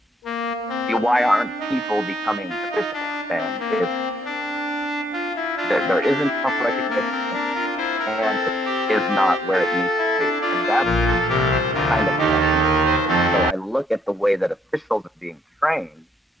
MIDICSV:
0, 0, Header, 1, 2, 480
1, 0, Start_track
1, 0, Key_signature, -2, "major"
1, 0, Tempo, 894188
1, 1335, Time_signature, 3, 2, 24, 8
1, 1812, Tempo, 882353
1, 7322, End_track
2, 0, Start_track
2, 0, Title_t, "Pipe organ"
2, 0, Program_c, 0, 19
2, 132, Note_on_c, 0, 58, 64
2, 282, Note_off_c, 0, 58, 0
2, 373, Note_on_c, 0, 60, 66
2, 523, Note_off_c, 0, 60, 0
2, 614, Note_on_c, 0, 62, 61
2, 763, Note_off_c, 0, 62, 0
2, 858, Note_on_c, 0, 63, 62
2, 1269, Note_off_c, 0, 63, 0
2, 1337, Note_on_c, 0, 65, 71
2, 1439, Note_off_c, 0, 65, 0
2, 1457, Note_on_c, 0, 63, 67
2, 1558, Note_off_c, 0, 63, 0
2, 1575, Note_on_c, 0, 62, 69
2, 1722, Note_off_c, 0, 62, 0
2, 1813, Note_on_c, 0, 60, 66
2, 1915, Note_off_c, 0, 60, 0
2, 1932, Note_on_c, 0, 58, 62
2, 2035, Note_off_c, 0, 58, 0
2, 2050, Note_on_c, 0, 60, 62
2, 2199, Note_off_c, 0, 60, 0
2, 2289, Note_on_c, 0, 62, 70
2, 2701, Note_off_c, 0, 62, 0
2, 2765, Note_on_c, 0, 65, 65
2, 2870, Note_off_c, 0, 65, 0
2, 2890, Note_on_c, 0, 64, 51
2, 2993, Note_off_c, 0, 64, 0
2, 3004, Note_on_c, 0, 62, 58
2, 3006, Note_on_c, 0, 65, 69
2, 3110, Note_off_c, 0, 62, 0
2, 3129, Note_on_c, 0, 60, 61
2, 3156, Note_off_c, 0, 65, 0
2, 3232, Note_off_c, 0, 60, 0
2, 3250, Note_on_c, 0, 62, 57
2, 3250, Note_on_c, 0, 67, 60
2, 3353, Note_off_c, 0, 62, 0
2, 3369, Note_on_c, 0, 64, 54
2, 3398, Note_off_c, 0, 67, 0
2, 3472, Note_off_c, 0, 64, 0
2, 3490, Note_on_c, 0, 62, 52
2, 3490, Note_on_c, 0, 69, 66
2, 3593, Note_off_c, 0, 62, 0
2, 3609, Note_on_c, 0, 60, 50
2, 3638, Note_off_c, 0, 69, 0
2, 3712, Note_off_c, 0, 60, 0
2, 3729, Note_on_c, 0, 58, 62
2, 3730, Note_on_c, 0, 70, 66
2, 3831, Note_off_c, 0, 58, 0
2, 3848, Note_on_c, 0, 60, 56
2, 3950, Note_off_c, 0, 60, 0
2, 3965, Note_on_c, 0, 62, 60
2, 4068, Note_off_c, 0, 62, 0
2, 4082, Note_on_c, 0, 65, 64
2, 4139, Note_off_c, 0, 70, 0
2, 4186, Note_off_c, 0, 65, 0
2, 4204, Note_on_c, 0, 64, 65
2, 4205, Note_on_c, 0, 72, 74
2, 4307, Note_off_c, 0, 72, 0
2, 4324, Note_on_c, 0, 70, 65
2, 4353, Note_off_c, 0, 64, 0
2, 4427, Note_off_c, 0, 70, 0
2, 4442, Note_on_c, 0, 60, 58
2, 4444, Note_on_c, 0, 69, 72
2, 4592, Note_off_c, 0, 69, 0
2, 4685, Note_on_c, 0, 67, 69
2, 4787, Note_off_c, 0, 67, 0
2, 4801, Note_on_c, 0, 65, 69
2, 4905, Note_off_c, 0, 65, 0
2, 4923, Note_on_c, 0, 67, 68
2, 5061, Note_off_c, 0, 60, 0
2, 5071, Note_off_c, 0, 67, 0
2, 5158, Note_on_c, 0, 65, 59
2, 5159, Note_on_c, 0, 69, 65
2, 5307, Note_off_c, 0, 65, 0
2, 5403, Note_on_c, 0, 64, 64
2, 5505, Note_off_c, 0, 64, 0
2, 5520, Note_on_c, 0, 62, 68
2, 5572, Note_off_c, 0, 69, 0
2, 5624, Note_off_c, 0, 62, 0
2, 5640, Note_on_c, 0, 65, 69
2, 5640, Note_on_c, 0, 74, 65
2, 5744, Note_off_c, 0, 74, 0
2, 5759, Note_on_c, 0, 72, 64
2, 5864, Note_off_c, 0, 72, 0
2, 5878, Note_on_c, 0, 70, 64
2, 5879, Note_on_c, 0, 34, 81
2, 5879, Note_on_c, 0, 46, 82
2, 5983, Note_off_c, 0, 70, 0
2, 6001, Note_on_c, 0, 69, 68
2, 6029, Note_off_c, 0, 34, 0
2, 6029, Note_off_c, 0, 46, 0
2, 6054, Note_off_c, 0, 65, 0
2, 6105, Note_off_c, 0, 69, 0
2, 6120, Note_on_c, 0, 36, 74
2, 6120, Note_on_c, 0, 48, 76
2, 6120, Note_on_c, 0, 70, 65
2, 6121, Note_on_c, 0, 67, 65
2, 6225, Note_off_c, 0, 70, 0
2, 6240, Note_on_c, 0, 72, 61
2, 6270, Note_off_c, 0, 36, 0
2, 6271, Note_off_c, 0, 48, 0
2, 6271, Note_off_c, 0, 67, 0
2, 6345, Note_off_c, 0, 72, 0
2, 6362, Note_on_c, 0, 38, 77
2, 6363, Note_on_c, 0, 50, 78
2, 6363, Note_on_c, 0, 65, 55
2, 6363, Note_on_c, 0, 70, 58
2, 6467, Note_off_c, 0, 70, 0
2, 6484, Note_on_c, 0, 69, 58
2, 6512, Note_off_c, 0, 38, 0
2, 6513, Note_off_c, 0, 50, 0
2, 6513, Note_off_c, 0, 65, 0
2, 6588, Note_off_c, 0, 69, 0
2, 6605, Note_on_c, 0, 67, 66
2, 6606, Note_on_c, 0, 63, 65
2, 6607, Note_on_c, 0, 39, 77
2, 6607, Note_on_c, 0, 51, 81
2, 6709, Note_off_c, 0, 67, 0
2, 6728, Note_on_c, 0, 69, 67
2, 6831, Note_off_c, 0, 69, 0
2, 6848, Note_on_c, 0, 70, 66
2, 6952, Note_off_c, 0, 70, 0
2, 6969, Note_on_c, 0, 72, 71
2, 7022, Note_off_c, 0, 39, 0
2, 7022, Note_off_c, 0, 51, 0
2, 7022, Note_off_c, 0, 63, 0
2, 7073, Note_off_c, 0, 72, 0
2, 7092, Note_on_c, 0, 60, 74
2, 7092, Note_on_c, 0, 69, 75
2, 7093, Note_on_c, 0, 41, 95
2, 7093, Note_on_c, 0, 53, 87
2, 7196, Note_off_c, 0, 41, 0
2, 7196, Note_off_c, 0, 53, 0
2, 7212, Note_on_c, 0, 51, 86
2, 7213, Note_on_c, 0, 39, 76
2, 7241, Note_off_c, 0, 69, 0
2, 7315, Note_off_c, 0, 51, 0
2, 7316, Note_off_c, 0, 39, 0
2, 7322, Note_off_c, 0, 60, 0
2, 7322, End_track
0, 0, End_of_file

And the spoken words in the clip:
why aren't people becoming officials? And it's that there isn't enough recognition and is not where it needs to be. And that's kind of caught my eyes. So I look at the way that officials are being trained